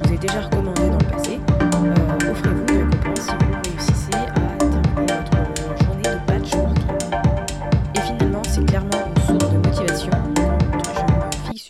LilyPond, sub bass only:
\new Staff \with { instrumentName = "Sub bass" } { \clef bass \time 4/4 \key g \minor \tempo 4 = 125 g,,8. g,,8. d,8. g,,16 r16 g,,16 r8 g,,8 | g,,8. g,,8. d,8. g,,16 r16 g,,16 r8 g,,8 | g,,8. g,,8. d,8. g,,16 r16 g,,16 r8 g,,8 | g,,8. g,,8. d,8. g,,16 r16 g,,16 r8 g,,8 |
g,,8. g,,8. d,8. g,,16 r16 g,,16 r8 g,8 | g,,8. g,,8. d,8. g,,16 r16 g,,16 r8 g,,8 | }